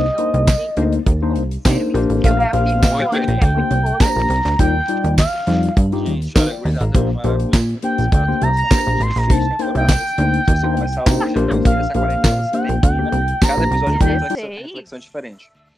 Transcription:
Already playing: C2 D#5
0.18 A#3 D4 D#4 C5, closed hi-hat
0.34 C2, closed hi-hat
0.47 kick, snare, clap, closed hi-hat, tambourine
0.77 D2 A#3 D4 D#4 C5, closed hi-hat
0.92 closed hi-hat
1.06 D#2, kick, closed hi-hat
1.22 A#3 D4 D#4 C5
1.36 C2, closed hi-hat
1.51 closed hi-hat
1.65 C3 A#3 D4 D#4 C5, kick, snare, clap, closed hi-hat, tambourine
1.94 A#1 A#3 D4 G4 C5, closed hi-hat
2.10 A1, closed hi-hat
2.24 A#1 F5, kick, closed hi-hat
2.40 closed hi-hat
2.53 A#1 A#3 D4 G4 C5 F5, closed hi-hat
2.69 closed hi-hat
2.83 A#2, kick, snare, clap, closed hi-hat, tambourine
2.99 closed hi-hat
3.12 A#3 D4 G4 C5 G5, closed hi-hat
3.28 A#1, closed hi-hat
3.42 D2 G5, kick, closed hi-hat
3.57 A#3 D4 G4 C5
3.71 C2, closed hi-hat
3.86 closed hi-hat
4.00 A#3 D4 G4 C5 A#5, kick, snare, clap, closed hi-hat, tambourine
4.16 A#1
4.30 C2, closed hi-hat
4.45 D2, closed hi-hat
4.59 D#2 G3 D#4 F4 D5 G5, kick, closed hi-hat
4.88 G3 D#4 F4 D5, closed hi-hat
5.04 D#2, closed hi-hat
5.18 F5, kick, snare, clap, closed hi-hat, tambourine
5.47 F2 G3 D#4 F4 D5, closed hi-hat
5.63 closed hi-hat
5.77 G2, kick, closed hi-hat
5.92 G3 D#4 F4 G4, closed hi-hat
6.06 D#2, closed hi-hat
6.22 closed hi-hat
6.36 D#3 C5 F5, kick, snare, clap, closed hi-hat, tambourine
6.52 D5 G5
6.65 D#2, open hi-hat
6.80 A1 F5 A#5, closed hi-hat
6.94 A#1 A#3 D4 G4 C5, kick, closed hi-hat
7.24 A#1 A#3 D4 G4 C5, closed hi-hat
7.40 closed hi-hat
7.53 A#2, kick, snare, clap, closed hi-hat, tambourine
7.69 closed hi-hat
7.82 A#3 D4 G4 C5 G5, closed hi-hat
7.98 A#1, closed hi-hat
8.12 D2 G5, kick, closed hi-hat
8.28 A#3 D4 G4 C5
8.41 C2 A#5, closed hi-hat
8.57 A#5, closed hi-hat
8.71 A#3 D4 G4 C5, kick, snare, clap, closed hi-hat, tambourine
8.87 A#1
9.00 A1 C6, closed hi-hat
9.16 A#1 A#5, closed hi-hat
9.30 C2 A#3 D4 D#4 C5 A5, kick, closed hi-hat
9.59 A#3 D4 D#4 C5 G5, closed hi-hat
9.75 C2 G5, closed hi-hat
9.88 kick, snare, clap, closed hi-hat, tambourine
10.18 D2 A#3 D4 D#4 C5, closed hi-hat
10.34 closed hi-hat
10.48 D#2, kick, closed hi-hat
10.63 A#3 D4 D#4 C5
10.77 C2 G5, closed hi-hat
10.93 closed hi-hat
11.06 C3 A#3 D4 D#4 C5 A#5, kick, snare, clap, closed hi-hat, tambourine
11.35 A#1 A#3 D4 G4 C5 C6, closed hi-hat
11.51 A1, closed hi-hat
11.65 A#1 F5, kick, closed hi-hat
11.94 A#1 A#3 D4 G4 C5 F5, closed hi-hat
12.10 closed hi-hat
12.24 A#2, kick, snare, clap, closed hi-hat, tambourine
12.40 closed hi-hat
12.53 A#3 D4 G4 C5 G5, closed hi-hat
12.69 A#1, closed hi-hat
12.83 D2 G5, kick, closed hi-hat
12.98 A#3 D4 G4 A4
13.12 C2, closed hi-hat
13.28 closed hi-hat
13.42 A#3 D4 G4 C5 A#5, kick, snare, clap, closed hi-hat, tambourine
13.57 A#1
13.71 C2, closed hi-hat
13.86 D2, closed hi-hat
14.00 D#2 G3 D#4 F4 D5 G5, kick, closed hi-hat
14.30 G3 D#4 F4 D5, closed hi-hat

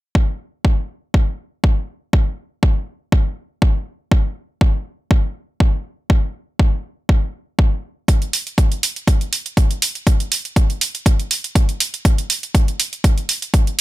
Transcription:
0.15 kick
0.65 kick
1.14 kick
1.64 kick
2.13 kick
2.63 kick
3.12 kick
3.62 kick
4.12 kick
4.61 kick
5.11 kick
5.60 kick
6.10 kick
6.59 kick
7.09 kick
7.59 kick
8.08 kick, closed hi-hat
8.22 closed hi-hat
8.33 open hi-hat
8.47 closed hi-hat
8.58 kick, closed hi-hat
8.72 closed hi-hat
8.83 open hi-hat
8.96 closed hi-hat
9.07 kick, closed hi-hat
9.21 closed hi-hat
9.33 open hi-hat
9.46 closed hi-hat
9.57 kick, closed hi-hat
9.71 closed hi-hat
9.82 open hi-hat
9.95 closed hi-hat
10.07 kick, closed hi-hat
10.20 closed hi-hat
10.32 open hi-hat
10.45 closed hi-hat
10.56 kick, closed hi-hat
10.70 closed hi-hat
10.81 open hi-hat
10.95 closed hi-hat
11.06 kick, closed hi-hat
11.20 closed hi-hat
11.31 open hi-hat
11.44 closed hi-hat
11.55 kick, closed hi-hat
11.69 closed hi-hat
11.80 open hi-hat
11.94 closed hi-hat
12.05 kick, closed hi-hat
12.18 closed hi-hat
12.30 open hi-hat
12.43 closed hi-hat
12.55 kick, closed hi-hat
12.68 closed hi-hat
12.80 open hi-hat
12.93 closed hi-hat
13.04 kick, closed hi-hat
13.18 closed hi-hat
13.29 open hi-hat
13.42 closed hi-hat
13.54 kick, closed hi-hat
13.67 closed hi-hat

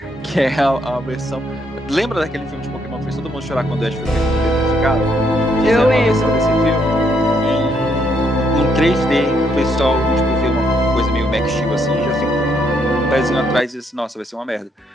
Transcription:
0.05 C#2 C#3 D#3 G#3 C#4 G#4 D#5
0.15 C#3
0.32 C#3
0.40 C#3
0.50 C#3
0.58 C#3
0.66 C#3
0.74 C#3
0.84 C#3
0.91 C#3
1.00 C#3
1.08 C#3 G#4 C#5
1.17 C#3
1.25 C#3
1.33 C#3
1.42 C#3
1.51 C#3
1.67 C#3
1.76 C#3
1.84 C#3
1.92 C#3
2.01 C#3
2.09 C#3 F#4
2.17 C#3
2.25 C#3
2.34 C#3
2.41 C#3
2.50 C#3
2.58 C#3
2.67 C#3
2.74 C#3
2.82 C#3
2.90 C#3
2.98 C#3
3.06 C#3 E4 G#4 E5
3.14 C#3
3.22 C#3
3.31 C#3
3.39 C#3
3.47 C#3
3.55 C#3 A4 F#5
3.63 C#3
3.71 C#3
3.78 C#3
3.87 C#3
3.94 C#3
4.05 A1 A2 E3 C4 E4 A4 B4 C5 E5 G5, concert bass drum, crash
4.99 E3 C4 E4 C5 E5 A5
5.88 E3 C4 E4 E5 C6
6.79 D5 B5
7.68 C2 C3 E3 C4 E4 A4 C5 E5 A5
8.57 B4 G5
9.46 E3 C4 E4 C5 E5 A5
10.41 E3 C4 E4 E5 C6
11.31 D2 D3 F3 B3 D4 F4 B4 D5 B5
12.67 C5 A5
13.12 B4 G5

